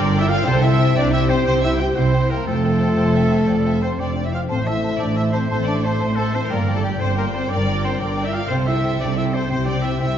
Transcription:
Already playing: G1 G2 D3 D4 G4 A#4 D5 G5
0.03 A#5
0.11 D5 G5
0.18 E4 D5 E5
0.27 F4 A#4 D5 F5 G5
0.36 G4
0.44 C2 C3 C4 A4 C5 G5
0.54 G3
0.61 C4 E4 C5 E5 G5
0.69 G4
0.78 C5 G5
0.87 G4
0.94 C2 C3 D4 G4 C5 D5 G5
1.04 C6
1.12 E4 C5 E5 G5
1.21 C5
1.28 C4 G4 C5 G5
1.37 C4
1.44 C2 C3 C5
1.48 C4 G5
1.54 G3
1.61 E4 C5 E5 G5
1.70 G4
1.78 C5 G5
1.83 G4
1.87 G4
1.94 C2 C3 C4 E4 C5 G5
1.99 G5
2.04 C6
2.12 C5 G5
2.21 C5
2.29 A#3 G4 A#4 C5 G5
2.38 C4
2.46 F1 F2 A3 F4 A4 C5 G5
2.54 C3
2.63 C4 C5 G5
2.72 G4
2.80 C5 G5
2.88 G4
2.96 F1 F2 C5 G5
3.05 C6
3.13 C5 E5 G5
3.23 C5
3.31 G4 C5 G5
3.40 C4
3.47 F1 F2 C5 D5 G5
3.58 C3
3.64 C4 C5 E5 G5
3.75 G4
3.82 C4 C5 G5
3.91 G4
3.98 F1 F2 D4 C5 D5 G5
4.08 C6
4.15 C5 D5 G5
4.25 E4 C5 E5
4.33 F4 G4 C5 F5 G5
4.42 C4
4.49 A1 A2 C4 C5 A5
4.58 E3
4.66 C4 E4 C5 E5 A5
4.75 E4
4.83 C5 A5
4.93 E4
4.99 A1 A2 D4 C5 D5 A5
5.09 C6
5.16 E4 C5 E5 A5
5.26 C5
5.31 C4 E4 C5 A5
5.42 C4
5.49 A1 A2 C4 A4 C5 A5
5.59 E3
5.66 C4 D4 C5 D5 E5 A5
5.76 E4
5.82 C4 C5 A5
5.92 E4
6.00 A1 A2 C5 E5 A5
6.15 A3 A4 C5 E5 A5
6.33 C4 E4 C5 A5
6.44 C4
6.50 G1 G2 A#3 A#4 D5 G5
6.60 D3
6.67 G3 D5 G5
6.73 A3 G4 A4
6.83 G3 G4 D5 G5
6.93 G4
6.99 G1 G2 C4 C5 D5 G5
7.09 D6
7.16 A#3 A#4 D5 G5
7.26 G4
7.33 C4 C5 D5 G5
7.42 G4
7.50 G1 G2 D4 A#4 D5 G5
7.58 D3
7.67 G3 D5 G5
7.75 G4
7.82 C4 C5 D5 G5
7.91 G4
7.99 G1 G2 D4 A#4 D5 G5
8.09 D6
8.16 D5 G5
8.24 E4 G4 E5
8.32 F4 D5 F5 G5
8.41 G4
8.48 C2 C3 C4 A4 C5 G5
8.58 C4
8.65 G3 E4 C5 E5 G5
8.75 G4
8.84 C5 G5
8.91 G4
9.00 C2 C3 D4 C5 D5 G5
9.08 C6
9.16 E4 C5 E5 G5
9.25 G4
9.33 C4 C5 G5
9.41 G4
9.48 C2 C3 C4 G4 C5 G5
9.59 C4
9.65 G3 D4 C5 D5 G5
9.74 G4
9.82 E4 C5 E5 G5
9.92 G4
9.98 C2 C3 E4 G4 C5 E5 G5
10.08 C6

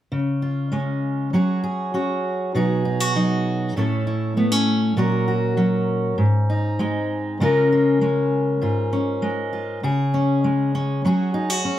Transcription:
0.12 C#3
0.42 F4
0.72 G#3 C#4
1.33 F#3 C#4 F#4 G#4
1.64 G#4
1.94 C#4 F#4
2.55 B2 F#3 D#4 F#4 G#4
2.85 D#4
3.00 F#4
3.16 F#3 D#4
3.76 A2 A3 C#4 E4 A4
4.07 E4
4.37 A3 B3
4.52 C#4
4.97 A#2 F#3 C#4 F#4 A#4
5.28 F#4
5.57 F#3 C#4
6.18 G#2
6.50 D#4
6.79 G#3 C4
7.40 C#3 G#3 C#4 F4 A#4
7.72 F4
8.01 G#3 C#4
8.61 G#2 F4
8.93 C#4
9.22 G#3
9.53 F4
9.83 C#3 G#4
10.14 C#4
10.44 G#3
10.75 C#4
11.05 F#3 C#4 F#4 G#4
11.34 D#4
11.50 F#4
11.65 C#4

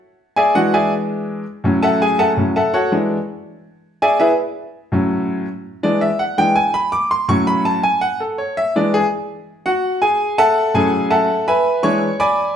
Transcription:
0.36 G#4 D5 E5 G#5
0.55 E3 G#3 D4 F#4 F#5
0.74 G#4 D5 E5 G#5
1.64 A2 F#3 C#4
1.83 A4 E5 F#5 A5
2.02 G#4 G#5
2.19 A4 E5 F#5 A5
2.37 A2 F#3 C#4
2.56 A4 E5 F#5 A5
2.74 F#4 A4 C#5 F#5
2.92 E3 G#3 D4
4.02 G#4 D5 E5 G#5
4.20 E4 G#4 B4 E5
4.92 A2 F#3 C#4
5.83 E3 G#3 D4 D5
6.01 E5
6.19 F#5
6.38 E3 G#3 D4 G5
6.56 G#5
6.74 B5
6.92 D6
7.11 C6
7.28 A2 F#3 C#4 C#6
7.47 B5
7.65 A5
7.83 G#5
8.01 F#5
8.20 A4
8.38 C#5
8.57 E5
8.76 E3 G#3 D4 D5
8.94 G#4
9.66 F#4 F#5
10.02 G#4 G#5
10.38 A4 E5 F#5 A5
10.74 A2 F#3 C#4 G#4 G#5
11.10 A4 E5 F#5 A5
11.48 B4 E5 G#5 B5
11.83 E3 G#3 D4 C#5 C#6
12.20 D5 G#5 B5 D6

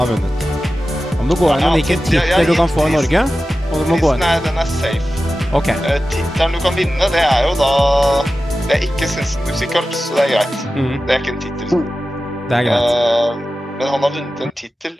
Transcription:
Already playing: D3 F#3 A3 D4 F#4 A4 B4
0.05 closed hi-hat, shaker
0.17 D4 F#4 A4, kick, closed hi-hat, ride, shaker
0.41 D2 D4 F#4 A4, finger snap, open hi-hat, ride, shaker
0.53 closed hi-hat, shaker
0.64 kick, clap, closed hi-hat, ride, shaker
0.76 D4 F#4 C5
0.88 D2, open hi-hat, ride, shaker
1.00 closed hi-hat, shaker
1.12 D4 E4 F#4 A4, kick, closed hi-hat, ride, shaker
1.36 D2, open hi-hat, ride, shaker
1.48 D4 F#4 C5, closed hi-hat, shaker
1.59 kick, clap, closed hi-hat, ride, shaker
1.72 D4 F#4 B4
1.83 D2, open hi-hat, ride, shaker
1.95 closed hi-hat, shaker
2.07 D4 F#4 A4, kick, closed hi-hat, ride, shaker
2.19 clap
2.31 D2 D4 F#4 B4, finger snap, open hi-hat, ride, shaker
2.43 closed hi-hat, shaker
2.55 kick, clap, closed hi-hat, ride, shaker
2.67 D4 F#4 A4
2.79 A1, open hi-hat, ride, shaker
2.91 closed hi-hat, shaker
3.02 B2 E3 G3 E4 G4 B4, kick, closed hi-hat, ride, shaker
3.26 E2, open hi-hat, ride, shaker
3.38 E4 G4 E5, closed hi-hat, shaker
3.50 kick, clap, closed hi-hat, ride, shaker
3.62 E4 G4 D5
3.74 E2, open hi-hat, ride, shaker
3.86 closed hi-hat, shaker
3.98 E4 G4 A4, kick, closed hi-hat, ride, shaker
4.22 E2 E4 G4 A4, finger snap, open hi-hat, ride, shaker
4.34 closed hi-hat, shaker
4.45 kick, clap, closed hi-hat, ride, shaker
4.57 E4 G4 E5
4.69 E2, open hi-hat, ride, shaker
4.81 closed hi-hat, shaker
4.93 E4 G4 B4 F#5, kick, closed hi-hat, ride, shaker
5.17 E2, open hi-hat, ride, shaker
5.29 E4 G4 E5, closed hi-hat, shaker
5.40 kick, clap, closed hi-hat, ride, shaker
5.53 E4 G4 D5
5.64 E2, open hi-hat, ride, shaker
5.76 closed hi-hat, shaker
5.88 E4 G4 A4, kick, closed hi-hat, ride, shaker
6.12 E2 E4 G4 A4, finger snap, open hi-hat, ride, shaker
6.24 closed hi-hat, shaker
6.36 kick, clap, closed hi-hat, ride, shaker
6.48 E4 G4 E5
6.60 E2, open hi-hat, ride, shaker
6.72 closed hi-hat, shaker
6.83 C3 A3 E4 A4 C5, kick, closed hi-hat, ride, shaker
7.07 A1, open hi-hat, ride, shaker
7.19 E4 A4 E5, closed hi-hat, shaker
7.31 kick, clap, closed hi-hat, ride, shaker
7.43 E4 A4 D5
7.55 A1, open hi-hat, ride, shaker
7.67 closed hi-hat, shaker
7.79 E4 A4 B4, kick, closed hi-hat, ride, shaker
8.03 A1 E4 A4 B4, finger snap, open hi-hat, ride, shaker
8.15 closed hi-hat, shaker
8.26 kick, clap, closed hi-hat, ride, shaker
8.38 E4 A4 E5
8.50 A1, open hi-hat, ride, shaker
8.62 closed hi-hat, shaker
8.74 E4 A4 C5, kick, closed hi-hat, ride, shaker
8.86 closed hi-hat
8.98 A1, open hi-hat, ride, shaker
9.10 E4 A4 E5, finger snap, closed hi-hat, shaker
9.22 kick, clap, closed hi-hat, ride, shaker
9.33 E4 A4 D5, closed hi-hat
9.45 A1, open hi-hat, ride, shaker
9.57 closed hi-hat, shaker
9.69 E4 A4 B4, closed hi-hat, ride, shaker
9.81 clap, closed hi-hat
9.93 E4 A4 B4, finger snap, open hi-hat, ride, shaker
10.05 closed hi-hat, shaker
10.17 snare, clap, closed hi-hat, ride, shaker
10.29 E4 A4 E5, snare, closed hi-hat
10.41 open hi-hat, ride, shaker
10.52 snare, closed hi-hat, shaker
10.63 G2 D3 G3 B3 D4 G4 B4, sub drop
10.88 closed hi-hat
11.00 closed hi-hat
11.12 closed hi-hat
11.36 closed hi-hat
11.48 closed hi-hat
11.60 closed hi-hat
11.72 closed hi-hat
11.84 closed hi-hat
11.95 closed hi-hat
12.07 closed hi-hat
12.19 closed hi-hat
12.31 closed hi-hat
12.43 closed hi-hat
12.55 A4, closed hi-hat
12.79 closed hi-hat
12.91 closed hi-hat
13.03 closed hi-hat
13.26 closed hi-hat
13.38 closed hi-hat
13.50 closed hi-hat
13.62 closed hi-hat
13.74 closed hi-hat
13.86 closed hi-hat
13.98 closed hi-hat
14.10 closed hi-hat
14.22 closed hi-hat
14.34 closed hi-hat
14.44 D3 F#3 A3 D4 F#4 A4, closed hi-hat

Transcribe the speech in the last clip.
har vunnet. Da må du gå inn og hvilken tittel du kan få i Norge. Og du må gå inn. er, den er safe. Okay. Uh, Tittelen du kan vinne, det er jo da Det er ikke Sinsen Musikkorps, så det er greit. mm, Det er ikke en tittel. det er greit. Uh, men han har vunnet en tittel.